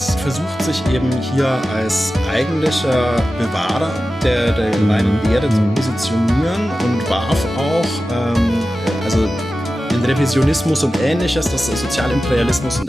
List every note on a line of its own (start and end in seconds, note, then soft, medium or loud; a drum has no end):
0.00 0.87 G#3 medium
0.00 0.83 A3 medium
0.00 0.24 B3 medium
0.00 0.82 E4 medium
0.00 0.82 F#4 medium
0.00 5.21 A4 medium
0.00 0.83 C#5 medium
0.00 11.42 E5 medium
0.00 7.28 F#5 medium
0.00 0.82 C#6 medium
0.08 0.86 F#2 medium
0.08 0.27 F#2 loud
0.08 0.86 C#3 medium
0.08 0.86 F#3 medium
0.08 kick medium
0.08 closed hi-hat medium
0.08 cowbell medium
0.22 0.34 C#4 medium
0.34 0.53 F#2 medium
0.34 1.08 E4 medium
0.34 closed hi-hat medium
0.60 0.78 F#2 medium
0.60 snare loud
0.60 closed hi-hat medium
0.60 cowbell medium
0.85 1.42 F#2 medium
0.85 1.62 D3 medium
0.85 2.88 A3 medium
0.85 1.64 A3 medium
0.85 1.63 D4 medium
0.85 2.88 E4 medium
0.85 2.89 F#4 medium
0.85 2.89 D5 medium
0.85 5.21 D6 medium
0.85 kick loud
0.85 closed hi-hat medium
0.85 cowbell medium
1.11 closed hi-hat medium
1.11 cowbell medium
1.38 1.86 F#4 loud
1.38 closed hi-hat medium
1.63 1.81 F#2 loud
1.63 2.13 D3 medium
1.63 2.15 A3 medium
1.63 2.16 D4 medium
1.63 snare loud
1.63 closed hi-hat medium
1.63 cowbell medium
1.89 2.08 F#2 loud
1.89 2.17 A4 loud
1.89 closed hi-hat medium
2.14 2.33 F#2 loud
2.14 3.16 D3 medium
2.14 3.19 A3 medium
2.14 3.19 D4 medium
2.14 2.30 B4 loud
2.14 kick medium
2.14 closed hi-hat medium
2.14 cowbell medium
2.29 2.52 C#5 loud
2.41 2.59 F#2 medium
2.41 closed hi-hat medium
2.51 2.56 G#4 medium
2.55 2.69 A4 loud
2.66 2.85 F#2 medium
2.66 3.19 F#4 medium
2.66 snare loud
2.66 closed hi-hat medium
2.66 cowbell medium
2.91 3.11 E2 medium
2.91 4.95 A3 medium
2.91 4.95 E4 medium
2.91 4.96 F#4 medium
2.91 4.96 D5 medium
2.91 closed hi-hat medium
2.91 cowbell medium
3.17 3.56 F#2 medium
3.17 4.19 D3 medium
3.17 4.22 A3 medium
3.17 4.22 D4 medium
3.17 3.33 E4 loud
3.17 kick loud
3.17 closed hi-hat medium
3.17 cowbell medium
3.32 3.47 D4 medium
3.44 3.60 F#4 medium
3.44 closed hi-hat medium
3.58 3.72 E4 medium
3.69 3.89 F#2 medium
3.69 3.85 D4 medium
3.69 snare loud
3.69 closed hi-hat medium
3.69 cowbell medium
3.84 4.11 C#4 medium
3.95 4.14 F#2 medium
3.95 closed hi-hat medium
4.10 4.35 E4 medium
4.20 4.40 F#2 loud
4.20 5.24 D3 medium
4.20 5.26 A3 medium
4.20 5.26 D4 medium
4.20 kick medium
4.20 closed hi-hat medium
4.20 cowbell medium
4.35 4.63 C#4 medium
4.47 4.66 F#2 medium
4.47 kick medium
4.47 closed hi-hat medium
4.47 cowbell medium
4.61 4.76 B3 medium
4.73 4.92 F#2 medium
4.73 5.27 A3 medium
4.73 snare loud
4.73 closed hi-hat medium
4.73 cowbell medium
4.99 5.18 E2 medium
4.99 closed hi-hat medium
4.99 cowbell medium
5.24 5.63 F#2 medium
5.24 6.27 F#3 medium
5.24 7.27 A3 medium
5.24 5.40 C#4 medium
5.24 6.28 C#4 medium
5.24 7.28 E4 medium
5.24 7.28 F#4 medium
5.24 6.31 F#4 medium
5.24 9.09 A4 medium
5.24 7.29 C#5 medium
5.24 9.09 C#6 medium
5.24 kick loud
5.24 closed hi-hat medium
5.24 cowbell medium
5.39 5.64 E4 medium
5.51 closed hi-hat medium
5.76 5.96 F#2 loud
5.76 5.92 E4 medium
5.76 snare loud
5.76 closed hi-hat medium
5.76 cowbell medium
5.91 6.05 F#4 medium
6.03 6.21 F#2 loud
6.03 6.29 E4 medium
6.03 closed hi-hat medium
6.28 6.47 F#2 medium
6.28 7.30 F#3 medium
6.28 7.31 C#4 medium
6.28 6.44 F#4 medium
6.28 7.33 F#4 medium
6.28 kick medium
6.28 closed hi-hat medium
6.28 cowbell medium
6.43 6.55 E4 medium
6.54 6.73 F#2 medium
6.54 6.70 E4 medium
6.54 closed hi-hat medium
6.68 6.95 F#4 medium
6.80 6.99 F#2 medium
6.80 snare loud
6.80 closed hi-hat medium
6.80 cowbell medium
6.94 7.06 B4 medium
7.06 7.25 E2 medium
7.06 7.13 A4 medium
7.06 closed hi-hat medium
7.06 cowbell medium
7.20 7.34 C#5 medium
7.31 7.69 F#2 loud
7.31 8.34 F#3 medium
7.31 9.09 A3 medium
7.31 8.34 C#4 medium
7.31 9.09 E4 medium
7.31 9.10 F#4 medium
7.31 8.36 F#4 medium
7.31 7.47 B4 loud
7.31 9.10 C#5 medium
7.31 9.11 G#5 medium
7.31 kick loud
7.31 closed hi-hat medium
7.31 cowbell medium
7.46 7.58 A4 medium
7.58 8.06 A4 medium
7.58 closed hi-hat medium
7.83 8.02 F#2 loud
7.83 snare loud
7.83 closed hi-hat medium
7.83 cowbell medium
8.09 8.28 F#2 loud
8.09 closed hi-hat medium
8.34 8.54 F#2 loud
8.34 9.13 F#3 medium
8.34 9.11 C#4 medium
8.34 11.49 F#4 medium
8.34 8.50 C#5 loud
8.34 kick medium
8.34 closed hi-hat medium
8.34 cowbell medium
8.49 8.76 B4 medium
8.61 8.80 F#2 medium
8.61 closed hi-hat medium
8.75 8.89 A4 medium
8.86 9.06 F#2 loud
8.86 9.00 B4 loud
8.86 snare loud
8.86 closed hi-hat medium
8.86 cowbell medium
9.01 9.27 A4 loud
9.11 9.69 F#2 medium
9.11 10.39 D3 medium
9.11 11.15 A3 medium
9.11 10.41 A3 medium
9.11 10.42 D4 medium
9.11 11.16 E4 medium
9.11 11.16 F#4 medium
9.11 11.43 A4 medium
9.11 11.16 D5 medium
9.11 11.43 F#5 medium
9.11 11.43 D6 medium
9.11 kick loud
9.11 closed hi-hat medium
9.11 cowbell medium
9.26 9.40 B4 medium
9.38 9.54 A4 loud
9.38 closed hi-hat medium
9.38 cowbell medium
9.52 9.66 F#4 medium
9.65 9.79 E4 medium
9.65 closed hi-hat medium
9.78 9.93 C#4 medium
9.90 10.09 F#2 loud
9.90 10.05 D4 medium
9.90 snare loud
9.90 closed hi-hat medium
9.90 cowbell medium
10.04 10.18 F#4 medium
10.16 10.35 F#2 loud
10.16 10.32 E4 medium
10.16 closed hi-hat medium
10.30 10.82 D4 medium
10.40 10.61 F#2 loud
10.40 11.45 D3 medium
10.40 11.45 A3 medium
10.40 11.46 D4 medium
10.40 kick medium
10.40 closed hi-hat medium
10.40 cowbell medium
10.68 10.87 F#2 medium
10.68 closed hi-hat medium
10.94 11.13 F#2 loud
10.94 snare loud
10.94 closed hi-hat medium
10.94 cowbell medium
11.20 11.39 B1 loud
11.20 closed hi-hat medium
11.20 cowbell medium
11.44 11.83 C#2 loud
11.44 11.96 C#3 medium
11.44 12.19 C#3 medium
11.44 11.98 G#3 medium
11.44 12.83 B3 medium
11.44 11.99 C#4 medium
11.44 12.83 F4 medium
11.44 12.83 G#4 medium
11.44 12.83 B4 medium
11.44 11.58 B4 loud
11.44 12.83 C#5 medium
11.44 12.83 F5 medium
11.44 12.83 G#5 medium
11.44 12.83 C#6 medium
11.44 kick loud
11.44 snare medium
11.44 closed hi-hat medium
11.44 cowbell medium
11.59 11.74 B4 loud
11.59 snare soft
11.71 11.87 G#4 medium
11.71 snare medium
11.71 closed hi-hat medium
11.85 12.13 C#5 loud
11.85 snare medium
11.97 12.16 C#2 medium
11.97 12.48 C#3 medium
11.97 12.49 G#3 medium
11.97 12.50 C#4 medium
11.97 closed hi-hat medium
11.97 high tom medium
11.97 cowbell medium
12.11 12.24 B4 loud
12.11 high tom medium
12.23 12.42 C#2 medium
12.23 12.36 G#4 medium
12.23 closed hi-hat medium
12.23 high tom medium
12.36 12.49 G#4 medium
12.36 mid tom medium
12.49 12.68 C#2 loud
12.49 12.83 C#3 medium
12.49 12.83 G#3 medium
12.49 12.83 C#4 medium
12.49 12.56 F4 medium
12.49 kick medium
12.49 closed hi-hat medium
12.49 mid tom medium
12.49 cowbell medium
12.62 12.78 E4 medium
12.62 mid tom medium
12.75 12.83 C#2 loud
12.75 12.83 F4 medium
12.75 closed hi-hat medium
12.75 mid tom medium